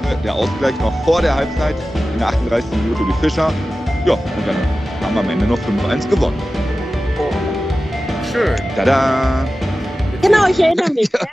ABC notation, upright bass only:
X:1
M:4/4
L:1/8
Q:"Swing" 1/4=157
K:D
V:1 name="Upright bass" clef=bass
D,, z F,, z D,, z B,,, z | A,,, z C,, z A,,, z C,, z | D,, z F,, z D,, z A,, z | [K:Dmix] D,, z A,, z F,, z F,, z |
G,,, z B,,, z B,,, z E,, z | D,, z A,, z F,, z F,, z | D,, z F,, z F,, z A,, z |]